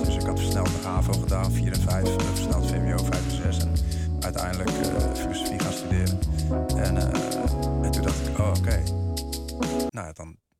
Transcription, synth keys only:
0.00 A#3 C#4
0.05 E4 G#4
2.02 A#3 C#4 E4
2.06 A#4
2.47 A3 C#4
2.52 D4 F#4
4.65 A3 C#4 D4 F#4
4.94 C4 D#4
4.99 E4 F#4
6.51 C4 D#4 E4
6.55 F#4
7.12 C4 D#4 E4 F#4
7.42 B3 C#4
7.47 E4 G#4
9.60 B3 C#4 E4 G#4

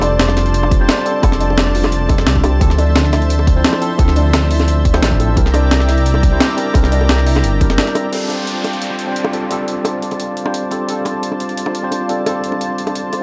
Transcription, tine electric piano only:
Already playing: G3 C4 D4 F4 A4 C5
0.80 G3 C4 D4 F4 C5
1.05 G3 C4 D4 F4 A4
1.22 G3 C4 D4 F4 A4
2.09 G3 C4 D4 F4 A4
2.60 F3 C4 D4 E4 A4
3.55 F3 C4 D4 E4 C5
3.81 F3 C4 D4 E4 A4
3.98 F3 C4 D4 E4 A4
4.93 F3 C4 D4 E4 C5
5.19 F3 C4 D4 E4 A4
5.36 G3 C4 D4 E4 A#4
6.31 G3 C4 D4 E4 C5
6.57 G3 C4 D4 E4 A#4
6.73 G3 C4 D4 E4 A#4
7.60 G3 C4 D4 E4 A#4
8.11 G3 C4 D4 F4 A4
9.07 G3 C4 D4 F4 C5
9.33 G3 C4 D4 F4 A4
9.49 G3 C4 D4 F4 A4
10.45 G3 C4 D4 F4 C5
10.71 G3 C4 D4 F4 A4
10.87 G3 C4 D4 F4 A4
11.83 G3 C4 D4 F4 C5
12.09 G3 C4 D4 F4 A4
12.25 G3 C4 D4 F4 A4

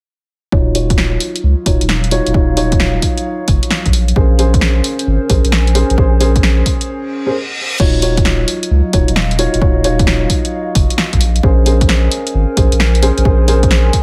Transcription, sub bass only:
0.52 D#1
1.43 C#2
1.66 D#1
1.81 D#1
2.27 D#1
2.34 D#1
3.48 F#1
3.86 A#1
4.16 A#1
5.07 G#1
5.30 A#1
5.45 A#1
5.90 A#1
5.98 A#1
7.80 D#1
8.71 C#2
8.93 D#1
9.08 D#1
9.54 D#1
9.62 D#1
10.75 F#1
11.13 A#1
11.43 A#1
12.34 G#1
12.57 A#1
12.72 A#1
13.18 A#1
13.25 A#1

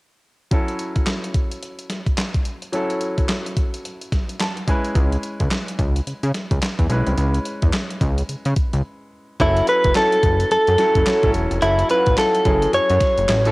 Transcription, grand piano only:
0.51 F#3 C#4 E4 A4
2.72 F#3 C#4 E4 A4
4.41 A5
4.67 G#3 C#4 E4 B4 G#5
6.89 G#3 C#4 E4 B4
9.40 F#3 C#4 E4 A4
9.95 F#3 C#4 E4 A4
10.78 F#3 C#4 E4 A4
11.06 F#3 C#4 E4 A4
11.23 F#3 C#4 E4 A4
11.62 F#3 C#4 E4 A4
11.89 F#3 C#4 E4 F4
11.97 F#4
12.45 F#3 C#4 E4 G#4
13.46 F#3 C#4 E4 A4

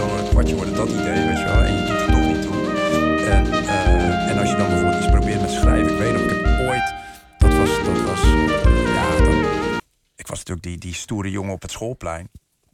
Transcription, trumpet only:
Already playing: C5
0.72 D#5
0.95 F5
1.11 G5
1.36 F5
1.91 D#5
2.08 G5
2.51 C5
2.68 D#5
2.74 D5
2.91 D#5
3.31 G5
3.52 D#5
3.68 G#5
3.86 G5 G#5
3.98 G5
4.08 F5
4.51 D#5
4.69 F5
5.62 D#5
6.04 D#5
6.45 F5
6.70 G5
7.43 G4
7.67 A#4
7.84 G#4
8.06 G4
8.24 A#4
8.48 D5
8.66 C5
8.86 A#4
9.03 C5
9.20 A#4
9.43 G#4
9.62 A#4

